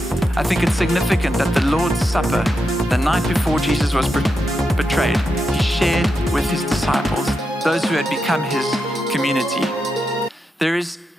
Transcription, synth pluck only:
0, 0, Header, 1, 2, 480
1, 0, Start_track
1, 0, Key_signature, -4, "minor"
1, 0, Tempo, 447761
1, 237, Time_signature, 4, 2, 24, 8
1, 11034, End_track
2, 0, Start_track
2, 0, Title_t, "Synth pluck"
2, 0, Program_c, 0, 84
2, 237, Note_on_c, 0, 53, 81
2, 282, Note_off_c, 0, 53, 0
2, 357, Note_on_c, 0, 53, 76
2, 402, Note_off_c, 0, 53, 0
2, 596, Note_on_c, 0, 53, 99
2, 664, Note_off_c, 0, 53, 0
2, 836, Note_on_c, 0, 53, 103
2, 904, Note_off_c, 0, 53, 0
2, 956, Note_on_c, 0, 65, 76
2, 1023, Note_off_c, 0, 65, 0
2, 1076, Note_on_c, 0, 65, 96
2, 1144, Note_off_c, 0, 65, 0
2, 1196, Note_on_c, 0, 53, 83
2, 1241, Note_off_c, 0, 53, 0
2, 1316, Note_on_c, 0, 53, 74
2, 1361, Note_off_c, 0, 53, 0
2, 1556, Note_on_c, 0, 53, 100
2, 1624, Note_off_c, 0, 53, 0
2, 1796, Note_on_c, 0, 53, 100
2, 1864, Note_off_c, 0, 53, 0
2, 1916, Note_on_c, 0, 65, 74
2, 1984, Note_off_c, 0, 65, 0
2, 2036, Note_on_c, 0, 65, 103
2, 2104, Note_off_c, 0, 65, 0
2, 2156, Note_on_c, 0, 53, 81
2, 2201, Note_off_c, 0, 53, 0
2, 2276, Note_on_c, 0, 53, 79
2, 2321, Note_off_c, 0, 53, 0
2, 2517, Note_on_c, 0, 53, 96
2, 2584, Note_off_c, 0, 53, 0
2, 2757, Note_on_c, 0, 53, 100
2, 2824, Note_off_c, 0, 53, 0
2, 2877, Note_on_c, 0, 65, 76
2, 2944, Note_off_c, 0, 65, 0
2, 2997, Note_on_c, 0, 65, 95
2, 3064, Note_off_c, 0, 65, 0
2, 3117, Note_on_c, 0, 53, 85
2, 3162, Note_off_c, 0, 53, 0
2, 3238, Note_on_c, 0, 53, 72
2, 3282, Note_off_c, 0, 53, 0
2, 3478, Note_on_c, 0, 53, 103
2, 3544, Note_off_c, 0, 53, 0
2, 3718, Note_on_c, 0, 53, 101
2, 3784, Note_off_c, 0, 53, 0
2, 3838, Note_on_c, 0, 65, 74
2, 3904, Note_off_c, 0, 65, 0
2, 3958, Note_on_c, 0, 65, 100
2, 4024, Note_off_c, 0, 65, 0
2, 4078, Note_on_c, 0, 53, 85
2, 4122, Note_off_c, 0, 53, 0
2, 4198, Note_on_c, 0, 53, 78
2, 4242, Note_off_c, 0, 53, 0
2, 4437, Note_on_c, 0, 53, 102
2, 4504, Note_off_c, 0, 53, 0
2, 4677, Note_on_c, 0, 53, 102
2, 4744, Note_off_c, 0, 53, 0
2, 4798, Note_on_c, 0, 65, 77
2, 4864, Note_off_c, 0, 65, 0
2, 4918, Note_on_c, 0, 65, 100
2, 4984, Note_off_c, 0, 65, 0
2, 5038, Note_on_c, 0, 53, 85
2, 5082, Note_off_c, 0, 53, 0
2, 5158, Note_on_c, 0, 53, 75
2, 5202, Note_off_c, 0, 53, 0
2, 5398, Note_on_c, 0, 53, 103
2, 5465, Note_off_c, 0, 53, 0
2, 5638, Note_on_c, 0, 53, 98
2, 5704, Note_off_c, 0, 53, 0
2, 5758, Note_on_c, 0, 65, 75
2, 5825, Note_off_c, 0, 65, 0
2, 5878, Note_on_c, 0, 65, 102
2, 5944, Note_off_c, 0, 65, 0
2, 5998, Note_on_c, 0, 53, 85
2, 6042, Note_off_c, 0, 53, 0
2, 6118, Note_on_c, 0, 53, 78
2, 6162, Note_off_c, 0, 53, 0
2, 6358, Note_on_c, 0, 53, 101
2, 6424, Note_off_c, 0, 53, 0
2, 6598, Note_on_c, 0, 53, 101
2, 6664, Note_off_c, 0, 53, 0
2, 6718, Note_on_c, 0, 65, 78
2, 6785, Note_off_c, 0, 65, 0
2, 6838, Note_on_c, 0, 65, 96
2, 6904, Note_off_c, 0, 65, 0
2, 6957, Note_on_c, 0, 53, 86
2, 7002, Note_off_c, 0, 53, 0
2, 7078, Note_on_c, 0, 53, 75
2, 7122, Note_off_c, 0, 53, 0
2, 7317, Note_on_c, 0, 65, 79
2, 7362, Note_off_c, 0, 65, 0
2, 7437, Note_on_c, 0, 53, 82
2, 7482, Note_off_c, 0, 53, 0
2, 7558, Note_on_c, 0, 56, 99
2, 7602, Note_off_c, 0, 56, 0
2, 7677, Note_on_c, 0, 65, 74
2, 7704, Note_off_c, 0, 65, 0
2, 7797, Note_on_c, 0, 65, 75
2, 7824, Note_off_c, 0, 65, 0
2, 11034, End_track
0, 0, End_of_file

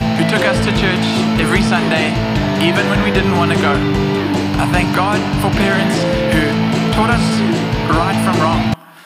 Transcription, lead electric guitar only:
0, 0, Header, 1, 2, 480
1, 0, Start_track
1, 0, Tempo, 398406
1, 916, Time_signature, 4, 2, 24, 8
1, 10525, End_track
2, 0, Start_track
2, 0, Title_t, "Lead electric guitar"
2, 0, Program_c, 0, 29
2, 0, Note_on_c, 0, 79, 90
2, 197, Note_off_c, 0, 79, 0
2, 213, Note_on_c, 0, 76, 91
2, 437, Note_off_c, 0, 76, 0
2, 440, Note_on_c, 0, 72, 101
2, 665, Note_off_c, 0, 72, 0
2, 669, Note_on_c, 0, 69, 85
2, 888, Note_off_c, 0, 69, 0
2, 903, Note_on_c, 0, 69, 101
2, 2306, Note_off_c, 0, 69, 0
2, 2839, Note_on_c, 0, 67, 83
2, 2846, Note_on_c, 0, 76, 95
2, 3073, Note_off_c, 0, 76, 0
2, 3078, Note_off_c, 0, 67, 0
2, 3105, Note_on_c, 0, 67, 70
2, 3108, Note_on_c, 0, 76, 75
2, 3316, Note_off_c, 0, 67, 0
2, 3323, Note_off_c, 0, 76, 0
2, 3327, Note_on_c, 0, 71, 83
2, 3338, Note_on_c, 0, 74, 75
2, 3547, Note_off_c, 0, 71, 0
2, 3559, Note_off_c, 0, 74, 0
2, 3585, Note_on_c, 0, 71, 77
2, 3591, Note_on_c, 0, 74, 86
2, 3795, Note_off_c, 0, 71, 0
2, 3807, Note_off_c, 0, 74, 0
2, 3827, Note_on_c, 0, 67, 111
2, 5210, Note_off_c, 0, 67, 0
2, 6698, Note_on_c, 0, 67, 86
2, 6704, Note_on_c, 0, 76, 105
2, 6911, Note_off_c, 0, 67, 0
2, 6914, Note_off_c, 0, 76, 0
2, 6924, Note_on_c, 0, 67, 72
2, 6931, Note_on_c, 0, 76, 74
2, 7145, Note_off_c, 0, 67, 0
2, 7156, Note_off_c, 0, 76, 0
2, 7164, Note_on_c, 0, 64, 77
2, 7179, Note_on_c, 0, 72, 92
2, 7381, Note_off_c, 0, 64, 0
2, 7393, Note_off_c, 0, 72, 0
2, 7395, Note_on_c, 0, 64, 88
2, 7407, Note_on_c, 0, 72, 101
2, 7620, Note_off_c, 0, 64, 0
2, 7635, Note_off_c, 0, 72, 0
2, 7650, Note_on_c, 0, 69, 119
2, 9040, Note_off_c, 0, 69, 0
2, 9573, Note_on_c, 0, 79, 110
2, 9798, Note_off_c, 0, 79, 0
2, 9814, Note_on_c, 0, 81, 92
2, 10041, Note_off_c, 0, 81, 0
2, 10041, Note_on_c, 0, 79, 98
2, 10272, Note_off_c, 0, 79, 0
2, 10304, Note_on_c, 0, 79, 104
2, 10523, Note_off_c, 0, 79, 0
2, 10525, End_track
0, 0, End_of_file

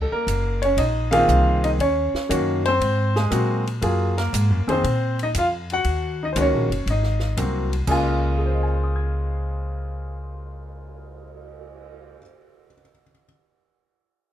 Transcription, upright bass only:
0, 0, Header, 1, 3, 480
1, 0, Start_track
1, 0, Key_signature, -5, "major"
1, 0, Tempo, 508044
1, 1687, Time_signature, 4, 2, 24, 8
1, 13532, End_track
2, 0, Start_track
2, 0, Title_t, "Upright bass"
2, 0, Program_c, 0, 32
2, 253, Note_on_c, 0, 30, 78
2, 716, Note_off_c, 0, 30, 0
2, 726, Note_on_c, 0, 34, 77
2, 1192, Note_off_c, 0, 34, 0
2, 1211, Note_on_c, 0, 36, 80
2, 1674, Note_off_c, 0, 36, 0
2, 1690, Note_on_c, 0, 39, 74
2, 1996, Note_off_c, 0, 39, 0
2, 2175, Note_on_c, 0, 42, 84
2, 2636, Note_off_c, 0, 42, 0
2, 2650, Note_on_c, 0, 44, 77
2, 3112, Note_off_c, 0, 44, 0
2, 3127, Note_on_c, 0, 46, 79
2, 3591, Note_off_c, 0, 46, 0
2, 3608, Note_on_c, 0, 42, 77
2, 4071, Note_off_c, 0, 42, 0
2, 4091, Note_on_c, 0, 44, 80
2, 4255, Note_off_c, 0, 44, 0
2, 4255, Note_on_c, 0, 42, 48
2, 4406, Note_off_c, 0, 42, 0
2, 4412, Note_on_c, 0, 41, 58
2, 4557, Note_off_c, 0, 41, 0
2, 4571, Note_on_c, 0, 46, 74
2, 5033, Note_off_c, 0, 46, 0
2, 5051, Note_on_c, 0, 41, 73
2, 5513, Note_off_c, 0, 41, 0
2, 5525, Note_on_c, 0, 39, 71
2, 5990, Note_off_c, 0, 39, 0
2, 6005, Note_on_c, 0, 37, 81
2, 6176, Note_off_c, 0, 37, 0
2, 6176, Note_on_c, 0, 34, 46
2, 6320, Note_off_c, 0, 34, 0
2, 6326, Note_on_c, 0, 30, 55
2, 6473, Note_off_c, 0, 30, 0
2, 6482, Note_on_c, 0, 32, 72
2, 6948, Note_off_c, 0, 32, 0
2, 6964, Note_on_c, 0, 36, 78
2, 7430, Note_off_c, 0, 36, 0
2, 7438, Note_on_c, 0, 37, 73
2, 11470, Note_off_c, 0, 37, 0
2, 13532, End_track
3, 0, Start_track
3, 0, Title_t, "Muted upright bass strokes"
3, 109, Note_on_c, 9, 29, 35
3, 204, Note_off_c, 9, 29, 0
3, 2020, Note_on_c, 9, 29, 34
3, 2114, Note_off_c, 9, 29, 0
3, 13532, End_track
0, 0, End_of_file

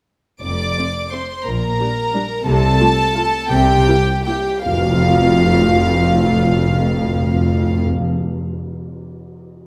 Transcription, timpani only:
0, 0, Header, 1, 2, 480
1, 0, Start_track
1, 0, Key_signature, -1, "major"
1, 0, Tempo, 335383
1, 621, Time_signature, 3, 2, 24, 8
1, 3994, Tempo, 355450
1, 4954, Tempo, 366972
1, 5434, Tempo, 397614
1, 9274, Tempo, 371287
1, 12649, End_track
2, 0, Start_track
2, 0, Title_t, "Timpani"
2, 0, Program_c, 0, 47
2, 4956, Note_on_c, 0, 48, 81
2, 5627, Note_off_c, 0, 48, 0
2, 6390, Note_on_c, 0, 41, 76
2, 6474, Note_off_c, 0, 41, 0
2, 6476, Note_on_c, 0, 41, 75
2, 6555, Note_off_c, 0, 41, 0
2, 6555, Note_on_c, 0, 41, 70
2, 6638, Note_off_c, 0, 41, 0
2, 6638, Note_on_c, 0, 41, 72
2, 6714, Note_off_c, 0, 41, 0
2, 6714, Note_on_c, 0, 41, 79
2, 6794, Note_off_c, 0, 41, 0
2, 6794, Note_on_c, 0, 41, 72
2, 6875, Note_off_c, 0, 41, 0
2, 6875, Note_on_c, 0, 41, 81
2, 6958, Note_off_c, 0, 41, 0
2, 6964, Note_on_c, 0, 41, 72
2, 7048, Note_off_c, 0, 41, 0
2, 7050, Note_on_c, 0, 41, 70
2, 7134, Note_off_c, 0, 41, 0
2, 7136, Note_on_c, 0, 41, 74
2, 7218, Note_off_c, 0, 41, 0
2, 7218, Note_on_c, 0, 41, 80
2, 7301, Note_off_c, 0, 41, 0
2, 7301, Note_on_c, 0, 41, 69
2, 7382, Note_off_c, 0, 41, 0
2, 7382, Note_on_c, 0, 41, 76
2, 7465, Note_off_c, 0, 41, 0
2, 7470, Note_on_c, 0, 41, 74
2, 7554, Note_off_c, 0, 41, 0
2, 7555, Note_on_c, 0, 41, 73
2, 7630, Note_off_c, 0, 41, 0
2, 7630, Note_on_c, 0, 41, 73
2, 7714, Note_off_c, 0, 41, 0
2, 7715, Note_on_c, 0, 41, 79
2, 7798, Note_off_c, 0, 41, 0
2, 7798, Note_on_c, 0, 41, 65
2, 7875, Note_off_c, 0, 41, 0
2, 7875, Note_on_c, 0, 41, 75
2, 7958, Note_off_c, 0, 41, 0
2, 7961, Note_on_c, 0, 41, 72
2, 8045, Note_off_c, 0, 41, 0
2, 8048, Note_on_c, 0, 41, 73
2, 8131, Note_off_c, 0, 41, 0
2, 8131, Note_on_c, 0, 41, 72
2, 8213, Note_off_c, 0, 41, 0
2, 8213, Note_on_c, 0, 41, 75
2, 8297, Note_off_c, 0, 41, 0
2, 8300, Note_on_c, 0, 41, 66
2, 8384, Note_off_c, 0, 41, 0
2, 8392, Note_on_c, 0, 41, 79
2, 8471, Note_off_c, 0, 41, 0
2, 8471, Note_on_c, 0, 41, 73
2, 8549, Note_off_c, 0, 41, 0
2, 8549, Note_on_c, 0, 41, 78
2, 8632, Note_off_c, 0, 41, 0
2, 8632, Note_on_c, 0, 41, 70
2, 8712, Note_off_c, 0, 41, 0
2, 8712, Note_on_c, 0, 41, 69
2, 8795, Note_off_c, 0, 41, 0
2, 8795, Note_on_c, 0, 41, 71
2, 8879, Note_off_c, 0, 41, 0
2, 8885, Note_on_c, 0, 41, 78
2, 8969, Note_off_c, 0, 41, 0
2, 8973, Note_on_c, 0, 41, 73
2, 9057, Note_off_c, 0, 41, 0
2, 9063, Note_on_c, 0, 41, 76
2, 9146, Note_off_c, 0, 41, 0
2, 9149, Note_on_c, 0, 41, 73
2, 9232, Note_off_c, 0, 41, 0
2, 9233, Note_on_c, 0, 41, 83
2, 9318, Note_off_c, 0, 41, 0
2, 9318, Note_on_c, 0, 41, 75
2, 9407, Note_off_c, 0, 41, 0
2, 9407, Note_on_c, 0, 41, 74
2, 9496, Note_off_c, 0, 41, 0
2, 9498, Note_on_c, 0, 41, 65
2, 9584, Note_off_c, 0, 41, 0
2, 9584, Note_on_c, 0, 41, 81
2, 9673, Note_off_c, 0, 41, 0
2, 9673, Note_on_c, 0, 41, 72
2, 9762, Note_off_c, 0, 41, 0
2, 9762, Note_on_c, 0, 41, 76
2, 9851, Note_off_c, 0, 41, 0
2, 9851, Note_on_c, 0, 41, 77
2, 9940, Note_off_c, 0, 41, 0
2, 9940, Note_on_c, 0, 41, 77
2, 10030, Note_off_c, 0, 41, 0
2, 10030, Note_on_c, 0, 41, 67
2, 10120, Note_off_c, 0, 41, 0
2, 10128, Note_on_c, 0, 41, 76
2, 10215, Note_off_c, 0, 41, 0
2, 10215, Note_on_c, 0, 41, 69
2, 10305, Note_off_c, 0, 41, 0
2, 10320, Note_on_c, 0, 41, 74
2, 10410, Note_off_c, 0, 41, 0
2, 10416, Note_on_c, 0, 41, 68
2, 10506, Note_off_c, 0, 41, 0
2, 10509, Note_on_c, 0, 41, 82
2, 10599, Note_off_c, 0, 41, 0
2, 12649, End_track
0, 0, End_of_file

